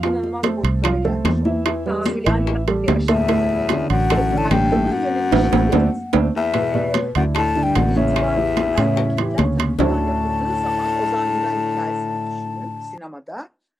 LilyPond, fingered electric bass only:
\new Staff \with { instrumentName = "Fingered electric bass" } { \clef bass \time 4/4 \key d \major \tempo 4 = 148 f,4. c,4. e,4~ | e,4. a,,4. d,4~ | d,4. a,,4. a,,4 | r4 a,,8 a,,8 d,8 r8 d,8 r8 |
r4. d,4. a,,4~ | a,,4. a,4. d,4 | d,1~ | d,1 | }